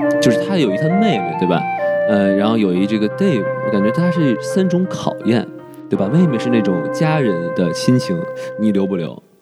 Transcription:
X:1
M:3/4
L:1/16
Q:1/4=57
K:Cdor
V:1 name="Flute"
d3 e f g a g d3 z | c8- c2 z2 | c12 |]
V:2 name="Harp"
(3[B,,CD]2 F,2 B,2 (3F,2 F2 F,2 (3C2 D2 C2 | (3C,2 G,2 C2 (3G,2 A2 G,2 (3E2 F2 E2- | E12 |]
V:3 name="Harp"
z12 | z12 | [C,,G,,G,CDG]12 |]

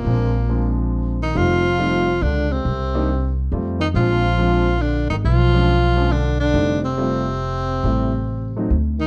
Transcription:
X:1
M:3/4
L:1/8
Q:"Swing" 1/4=139
K:Fmix
V:1 name="Tenor saxophone"
B,3 z2 E | F4 D C- | C3 z2 E | F4 D E |
F4 D D- | D C4- C- | C4 z E |]
V:2 name="Grand piano"
[F,_A,CD] z [F,A,CD]3 z | [G,A,CE] z [G,A,CE] z3 | z [G,B,DE] z2 [G,A,CF] z | [F,_A,CD] z [F,A,CD] z3 |
z [F,^G,_D=D] z [F,G,_D=D] z2 | [G,A,CE] z [G,A,CF] z3 | [G,A,C=E] z2 [_G,A,C_E] z2 |]
V:3 name="Trombone" clef=bass
B,,3 z2 E, | F,4 D, C,- | C,3 z2 E, | F,4 D, E, |
F,4 D, D,- | D, C,4- C,- | C,4 z E, |]
V:4 name="Upright bass" clef=bass
B,,,6 | F,,,4 _D,,2 | C,,4 F,,2 | B,,,4- B,,, _A,,, |
=B,,,6 | F,,,6 | A,,,4 D,,2 |]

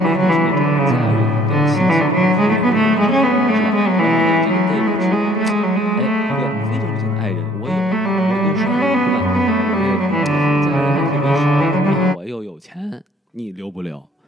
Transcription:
X:1
M:3/4
L:1/16
Q:1/4=120
K:D
V:1 name="Cello" clef=bass
E, F, E,2 D,2 C, B,, A,,4 | [K:A] D,2 F, E, D, F,2 G, A, B, A,2 | G, C B,2 A,2 G, F, E,4 | F,2 A, G, F, G,2 A, G, F, G,2 |
A,2 C,2 A,,6 z2 | [K:D] F,2 A, G, F, G,2 A, B, C B,2 | F,, B, A,2 G,2 F, E, D,4 | C,2 E, D, C, D,2 E, F, G, F,2 |]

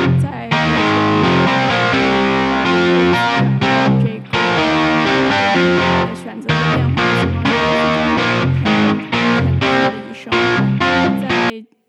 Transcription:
X:1
M:4/4
L:1/8
Q:1/4=125
K:Cmix
V:1 name="Overdriven electric guitar" clef=bass
[F,,C,] z [_E,B,_E] [_A,,E,_A,]2 [F,,C,F,] [C,G,C] [B,,F,B,] | [C,G,C]3 [F,CF]2 [B,FB] [C,G,] [C,G,C] | [C,G,] z [B,,F,B,] [_E,B,_E]2 [C,G,C] [G,DG] [F,CF] | [F,,C,F,] z2 [_E,B,_E] [F,,C,] [B,,F,B,] [F,,C,] [E,B,E]- |
[_E,B,_E]2 [B,,F,B,] [F,,C,] [_A,,E,_A,] z [B,,F,B,] [F,,C,] | [C,G,C] z2 [B,,F,B,] [C,G,] [F,CF] [C,G,] [B,,F,B,] |]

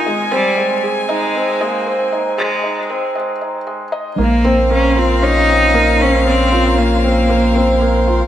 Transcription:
X:1
M:4/4
L:1/8
Q:1/4=116
K:Bbm
V:1 name="String quartet"
[A,,E,Ca]8- | [A,,E,Ca]4 z4 | [Bcf]8- | [Bcf]8 |]
V:2 name="Felt piano"
A, C A, A E C A, C | E A E C A, E A, e | B, C B, F D C B, C | D F D C B, C B, F |]
V:3 name="Cello"
z =G,2 z A,2 B,2 | z A,2 z4 z | B,2 D C E3 D | C2 B,4- B, z |]
V:4 name="Analog synth bass" clef=bass
z8 | z8 | B,,,8- | B,,,8 |]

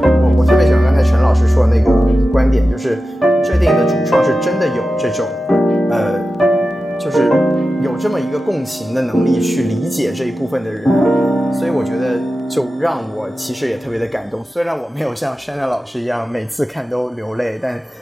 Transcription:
X:1
M:4/4
L:1/16
Q:"Swing 16ths" 1/4=66
K:Cdor
V:1 name="Upright piano"
[Ec]2 [^Fd]12 [=Fd]2 | [Ge]2 [Ec]6 [B,G]4 [Fd]3 [DB] | [Ec]12- [Ec]2 z2 | [C,G,DEFB]16 |]
V:2 name="Upright piano"
[E,^F,C]2 z6 [A,B,C=F]6 z2 | [E,F,B,d]6 z2 [F,G,D]6 z2 | [E,_G,C]6 z2 [F,A,B,C]2 z6 | z16 |]
V:3 name="Sub bass" clef=bass
D,,8 G,,,2 A,,,2 z3 _D,, | z16 | z16 | z16 |]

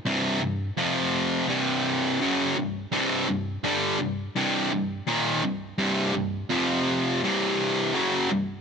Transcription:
X:1
M:4/4
L:1/8
Q:1/4=84
K:Cm
V:1 name="Distorted electric guitar" clef=bass
[C,,G,,C,] [C,,G,,] [F,,C,F,]2 [C,,G,,C,]2 [^F,,_D,^F,] [C,,G,,] | [C,,G,,C,] [C,,G,,] [G,,D,G,] [C,,G,,] [C,,G,,C,] [C,,G,,] [E,,B,,E,] [C,,G,,] | [C,,G,,C,] [C,,G,,] [F,,C,F,]2 [C,,G,,C,]2 [^F,,_D,^F,] [C,,G,,] |]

